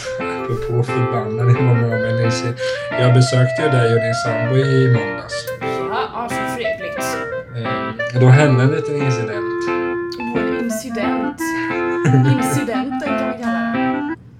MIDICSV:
0, 0, Header, 1, 3, 480
1, 0, Start_track
1, 0, Key_signature, -1, "major"
1, 0, Tempo, 338219
1, 1741, Time_signature, 4, 2, 24, 8
1, 20086, End_track
2, 0, Start_track
2, 0, Title_t, "Clarinet"
2, 0, Program_c, 0, 71
2, 76, Note_on_c, 0, 72, 86
2, 292, Note_off_c, 0, 72, 0
2, 303, Note_on_c, 0, 69, 77
2, 547, Note_on_c, 0, 67, 76
2, 568, Note_off_c, 0, 69, 0
2, 804, Note_on_c, 0, 69, 89
2, 825, Note_off_c, 0, 67, 0
2, 1017, Note_off_c, 0, 69, 0
2, 1026, Note_on_c, 0, 69, 76
2, 1133, Note_off_c, 0, 69, 0
2, 1265, Note_on_c, 0, 67, 81
2, 1752, Note_on_c, 0, 69, 90
2, 1773, Note_off_c, 0, 67, 0
2, 2006, Note_on_c, 0, 67, 82
2, 2027, Note_off_c, 0, 69, 0
2, 2224, Note_off_c, 0, 67, 0
2, 2233, Note_on_c, 0, 69, 84
2, 2339, Note_off_c, 0, 69, 0
2, 2470, Note_on_c, 0, 70, 81
2, 2576, Note_off_c, 0, 70, 0
2, 2708, Note_on_c, 0, 72, 96
2, 3375, Note_off_c, 0, 72, 0
2, 3677, Note_on_c, 0, 72, 100
2, 3904, Note_on_c, 0, 74, 95
2, 3925, Note_off_c, 0, 72, 0
2, 4148, Note_on_c, 0, 76, 105
2, 4169, Note_off_c, 0, 74, 0
2, 4405, Note_on_c, 0, 77, 95
2, 4427, Note_off_c, 0, 76, 0
2, 4641, Note_on_c, 0, 76, 108
2, 4662, Note_off_c, 0, 77, 0
2, 4872, Note_off_c, 0, 76, 0
2, 4888, Note_on_c, 0, 76, 95
2, 5099, Note_off_c, 0, 76, 0
2, 5131, Note_on_c, 0, 77, 106
2, 5565, Note_off_c, 0, 77, 0
2, 5605, Note_on_c, 0, 76, 106
2, 5843, Note_on_c, 0, 77, 94
2, 5864, Note_off_c, 0, 76, 0
2, 6081, Note_on_c, 0, 76, 98
2, 6103, Note_off_c, 0, 77, 0
2, 6313, Note_on_c, 0, 74, 89
2, 6335, Note_off_c, 0, 76, 0
2, 6559, Note_on_c, 0, 70, 99
2, 6580, Note_off_c, 0, 74, 0
2, 7271, Note_off_c, 0, 70, 0
2, 7537, Note_on_c, 0, 74, 97
2, 7637, Note_off_c, 0, 74, 0
2, 7763, Note_on_c, 0, 72, 79
2, 7867, Note_off_c, 0, 72, 0
2, 7992, Note_on_c, 0, 69, 79
2, 8219, Note_on_c, 0, 67, 77
2, 8241, Note_off_c, 0, 69, 0
2, 8461, Note_off_c, 0, 67, 0
2, 8468, Note_on_c, 0, 69, 81
2, 8575, Note_off_c, 0, 69, 0
2, 9423, Note_on_c, 0, 76, 105
2, 9531, Note_off_c, 0, 76, 0
2, 9652, Note_on_c, 0, 74, 90
2, 9879, Note_on_c, 0, 72, 97
2, 9900, Note_off_c, 0, 74, 0
2, 10129, Note_on_c, 0, 70, 83
2, 10150, Note_off_c, 0, 72, 0
2, 10373, Note_off_c, 0, 70, 0
2, 10382, Note_on_c, 0, 72, 81
2, 10490, Note_off_c, 0, 72, 0
2, 11341, Note_on_c, 0, 74, 113
2, 11450, Note_off_c, 0, 74, 0
2, 11570, Note_on_c, 0, 72, 94
2, 11789, Note_off_c, 0, 72, 0
2, 11797, Note_on_c, 0, 69, 92
2, 12015, Note_off_c, 0, 69, 0
2, 12024, Note_on_c, 0, 67, 89
2, 12270, Note_on_c, 0, 69, 99
2, 12291, Note_off_c, 0, 67, 0
2, 12501, Note_off_c, 0, 69, 0
2, 12510, Note_on_c, 0, 69, 94
2, 13239, Note_on_c, 0, 65, 84
2, 13260, Note_off_c, 0, 69, 0
2, 14693, Note_off_c, 0, 65, 0
2, 15176, Note_on_c, 0, 57, 89
2, 15287, Note_off_c, 0, 57, 0
2, 15435, Note_on_c, 0, 58, 76
2, 15655, Note_off_c, 0, 58, 0
2, 15673, Note_on_c, 0, 60, 84
2, 15893, Note_off_c, 0, 60, 0
2, 15937, Note_on_c, 0, 62, 82
2, 16038, Note_off_c, 0, 62, 0
2, 16174, Note_on_c, 0, 64, 102
2, 16644, Note_on_c, 0, 65, 99
2, 16666, Note_off_c, 0, 64, 0
2, 17117, Note_on_c, 0, 60, 96
2, 17138, Note_off_c, 0, 65, 0
2, 17346, Note_off_c, 0, 60, 0
2, 17354, Note_on_c, 0, 62, 89
2, 17573, Note_off_c, 0, 62, 0
2, 17592, Note_on_c, 0, 60, 91
2, 17699, Note_off_c, 0, 60, 0
2, 17831, Note_on_c, 0, 62, 83
2, 17938, Note_off_c, 0, 62, 0
2, 18073, Note_on_c, 0, 60, 101
2, 18179, Note_off_c, 0, 60, 0
2, 18319, Note_on_c, 0, 60, 86
2, 18424, Note_off_c, 0, 60, 0
2, 18559, Note_on_c, 0, 57, 98
2, 18887, Note_off_c, 0, 57, 0
2, 19051, Note_on_c, 0, 58, 105
2, 19484, Note_off_c, 0, 58, 0
2, 19531, Note_on_c, 0, 60, 96
2, 19741, Note_off_c, 0, 60, 0
2, 19772, Note_on_c, 0, 62, 101
2, 20000, Note_on_c, 0, 64, 116
2, 20021, Note_off_c, 0, 62, 0
2, 20086, Note_off_c, 0, 64, 0
2, 20086, End_track
3, 0, Start_track
3, 0, Title_t, "Clean electric guitar"
3, 0, Program_c, 1, 27
3, 281, Note_on_c, 1, 60, 64
3, 290, Note_on_c, 1, 65, 53
3, 296, Note_on_c, 1, 69, 78
3, 629, Note_off_c, 1, 60, 0
3, 630, Note_off_c, 1, 65, 0
3, 635, Note_off_c, 1, 69, 0
3, 1250, Note_on_c, 1, 60, 71
3, 1261, Note_on_c, 1, 65, 55
3, 1262, Note_on_c, 1, 69, 79
3, 1594, Note_off_c, 1, 60, 0
3, 1595, Note_off_c, 1, 65, 0
3, 1598, Note_off_c, 1, 69, 0
3, 2197, Note_on_c, 1, 60, 66
3, 2205, Note_on_c, 1, 65, 58
3, 2211, Note_on_c, 1, 69, 77
3, 2548, Note_off_c, 1, 60, 0
3, 2548, Note_off_c, 1, 65, 0
3, 2553, Note_off_c, 1, 69, 0
3, 3168, Note_on_c, 1, 60, 68
3, 3174, Note_on_c, 1, 65, 74
3, 3187, Note_on_c, 1, 69, 70
3, 3511, Note_off_c, 1, 60, 0
3, 3516, Note_off_c, 1, 65, 0
3, 3518, Note_off_c, 1, 69, 0
3, 4131, Note_on_c, 1, 62, 72
3, 4138, Note_on_c, 1, 65, 58
3, 4145, Note_on_c, 1, 70, 72
3, 4473, Note_off_c, 1, 62, 0
3, 4478, Note_off_c, 1, 65, 0
3, 4479, Note_off_c, 1, 70, 0
3, 5080, Note_on_c, 1, 62, 73
3, 5091, Note_on_c, 1, 65, 63
3, 5100, Note_on_c, 1, 70, 65
3, 5427, Note_off_c, 1, 62, 0
3, 5434, Note_off_c, 1, 65, 0
3, 5435, Note_off_c, 1, 70, 0
3, 6047, Note_on_c, 1, 62, 71
3, 6054, Note_on_c, 1, 65, 66
3, 6065, Note_on_c, 1, 70, 65
3, 6391, Note_off_c, 1, 62, 0
3, 6396, Note_off_c, 1, 65, 0
3, 6396, Note_off_c, 1, 70, 0
3, 7016, Note_on_c, 1, 62, 74
3, 7024, Note_on_c, 1, 65, 65
3, 7034, Note_on_c, 1, 70, 66
3, 7356, Note_off_c, 1, 62, 0
3, 7360, Note_off_c, 1, 65, 0
3, 7362, Note_off_c, 1, 70, 0
3, 7966, Note_on_c, 1, 60, 67
3, 7976, Note_on_c, 1, 64, 63
3, 7983, Note_on_c, 1, 67, 75
3, 8311, Note_off_c, 1, 60, 0
3, 8316, Note_off_c, 1, 64, 0
3, 8319, Note_off_c, 1, 67, 0
3, 8945, Note_on_c, 1, 60, 89
3, 8958, Note_on_c, 1, 67, 87
3, 8959, Note_on_c, 1, 64, 73
3, 9280, Note_off_c, 1, 60, 0
3, 9286, Note_off_c, 1, 64, 0
3, 9288, Note_off_c, 1, 67, 0
3, 9898, Note_on_c, 1, 60, 70
3, 9906, Note_on_c, 1, 64, 64
3, 9913, Note_on_c, 1, 67, 77
3, 10237, Note_off_c, 1, 60, 0
3, 10241, Note_off_c, 1, 64, 0
3, 10245, Note_off_c, 1, 67, 0
3, 10851, Note_on_c, 1, 60, 85
3, 10860, Note_on_c, 1, 64, 78
3, 10868, Note_on_c, 1, 67, 95
3, 11194, Note_off_c, 1, 60, 0
3, 11198, Note_off_c, 1, 64, 0
3, 11202, Note_off_c, 1, 67, 0
3, 11805, Note_on_c, 1, 60, 76
3, 11818, Note_on_c, 1, 65, 55
3, 11821, Note_on_c, 1, 69, 81
3, 12153, Note_off_c, 1, 60, 0
3, 12154, Note_off_c, 1, 65, 0
3, 12159, Note_off_c, 1, 69, 0
3, 12774, Note_on_c, 1, 60, 71
3, 12780, Note_on_c, 1, 65, 70
3, 12789, Note_on_c, 1, 69, 75
3, 13116, Note_off_c, 1, 60, 0
3, 13120, Note_off_c, 1, 65, 0
3, 13121, Note_off_c, 1, 69, 0
3, 13727, Note_on_c, 1, 60, 71
3, 13737, Note_on_c, 1, 69, 77
3, 13739, Note_on_c, 1, 65, 53
3, 14074, Note_off_c, 1, 60, 0
3, 14075, Note_off_c, 1, 65, 0
3, 14078, Note_off_c, 1, 69, 0
3, 14474, Note_on_c, 1, 81, 65
3, 14684, Note_on_c, 1, 60, 80
3, 14693, Note_on_c, 1, 65, 73
3, 14694, Note_off_c, 1, 81, 0
3, 14702, Note_on_c, 1, 69, 97
3, 14703, Note_on_c, 1, 77, 65
3, 14922, Note_off_c, 1, 77, 0
3, 14931, Note_on_c, 1, 72, 63
3, 15034, Note_off_c, 1, 60, 0
3, 15035, Note_off_c, 1, 65, 0
3, 15041, Note_off_c, 1, 69, 0
3, 15162, Note_off_c, 1, 72, 0
3, 15647, Note_on_c, 1, 60, 74
3, 15652, Note_on_c, 1, 65, 64
3, 15666, Note_on_c, 1, 69, 66
3, 15993, Note_off_c, 1, 60, 0
3, 15996, Note_off_c, 1, 65, 0
3, 15999, Note_off_c, 1, 69, 0
3, 16603, Note_on_c, 1, 60, 75
3, 16615, Note_on_c, 1, 65, 58
3, 16615, Note_on_c, 1, 69, 78
3, 16952, Note_off_c, 1, 60, 0
3, 16953, Note_off_c, 1, 65, 0
3, 16957, Note_off_c, 1, 69, 0
3, 17570, Note_on_c, 1, 60, 79
3, 17577, Note_on_c, 1, 65, 56
3, 17580, Note_on_c, 1, 69, 77
3, 17914, Note_off_c, 1, 60, 0
3, 17914, Note_off_c, 1, 65, 0
3, 17918, Note_off_c, 1, 69, 0
3, 18533, Note_on_c, 1, 60, 75
3, 18539, Note_on_c, 1, 65, 72
3, 18546, Note_on_c, 1, 69, 81
3, 18874, Note_off_c, 1, 60, 0
3, 18877, Note_off_c, 1, 65, 0
3, 18881, Note_off_c, 1, 69, 0
3, 19495, Note_on_c, 1, 60, 74
3, 19507, Note_on_c, 1, 64, 60
3, 19507, Note_on_c, 1, 67, 81
3, 19834, Note_off_c, 1, 60, 0
3, 19839, Note_off_c, 1, 64, 0
3, 19841, Note_off_c, 1, 67, 0
3, 20086, End_track
0, 0, End_of_file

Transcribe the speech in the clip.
apropå förbannad, det var med mig Nisse. Jag besökte ju dig och din sambo i måndags. Ja, alltså trevligt. Eh, Då hände en liten incident. Oh, en incident. Incidenten kan vi kalla den.